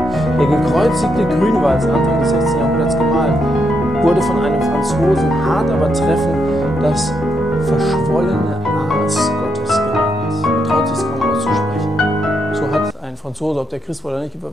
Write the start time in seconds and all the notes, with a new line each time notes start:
Already playing: B1 B3 D#4 B4 D#5 B5
0.00 F#3 F#5
0.14 D#2 D#5
0.26 B3 B4
0.38 F#3 B5
0.52 D#4 F#5
0.65 B3 B4
0.77 F#3 D#5
0.89 B5
1.03 B3 F#5
1.15 F#3 B4
1.29 D#4 D#5
1.41 B3 B5
1.56 F#3 F#5
1.68 C#2 E5
1.82 A#3 A#4
1.95 E3 A#5
2.08 E5
2.21 A#3 A#4
2.34 E3 E5
2.46 A#5
2.61 A#3 E5
2.73 E3 A#4
2.86 E5
3.00 A#3 A#5
3.14 E3 E5
3.27 D2 F5
3.41 B3 G#4
3.55 G#3 G#5
3.70 B5
3.82 B3 G#4
3.95 G#3 F5
4.07 G#5
4.20 B3 B5
4.34 G#3 G#4
4.47 F5
4.61 B3 G#5
4.74 G#3 B5
4.90 D#2 C#5
5.03 C#4 G4
5.17 A#3 G5
5.31 A#5
5.46 C#4 G4
5.60 A#3 C#5
5.74 E2 C#5
5.90 C#4 G#4
6.02 G#3 G#5
6.18 C#5
6.33 C#4 G#4
6.48 G#3 C#5
6.62 D#2 B4
6.77 B3 G#4
6.92 G#3 G#5
7.07 B4
7.22 B3 G#4
7.37 G#3 B4
7.51 D#2 A#4
7.67 A#3 G4
7.80 G3 G5
7.93 A#5
8.09 A#3 G4
8.23 G3 A#4
8.32 G#2
8.65 D#3 B4 B5
8.90 G#3 C#5 C#6
9.16 B3 D#5 B5 D#6
9.45 G#4
9.69 G#3 E5 E6
9.93 G#2 D#5 A#5 D#6
10.22 D#3
10.44 A#3 C#5 C#6
10.70 C#4 D#5 A#5 D#6
10.98 G4
11.21 A#3 C#5 C#6
11.46 G#2 B4 G#5 B5
11.76 D#3
11.99 G#3 F#5 F#6
12.23 D#4 E5 E6
12.51 G#4
12.73 G#3 D#5 D#6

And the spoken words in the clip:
Der gekreuzigte Grünewald, Anfang des 16. Jahrhunderts gemalt, wurde von einem Franzosen hart aber treffend das verschwollene Aas Gottes genannt. Man traut sich es kaum auszusprechen. So hat ein Franzose, ob der Christ war oder nicht,